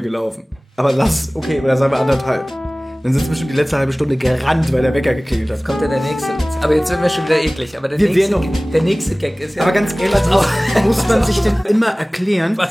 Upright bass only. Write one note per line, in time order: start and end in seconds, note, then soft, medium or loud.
1.05 1.95 D2 medium
2.12 3.01 D2 medium
3.18 4.08 D2 medium
4.25 5.15 D2 medium
5.32 6.22 D2 medium
6.39 7.28 D2 medium
7.46 8.36 D2 medium
8.53 9.03 D2 medium
9.06 10.09 G1 medium
10.14 11.17 B1 medium
11.20 11.64 B1 medium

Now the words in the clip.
gelaufen. Aber lass, okay, oder sagen wir anderthalb. Dann sind sie bestimmt die letzte halbe Stunde gerannt, weil der Wecker geklingelt hat. Jetzt kommt ja der nächste Witz. Aber jetzt werden wir schon wieder eklig. Aber der, Wir nächste, noch- Gag- der nächste Gag ist ja. Aber ganz ehrlich, Pass muss, auf. muss man sich denn immer erklären?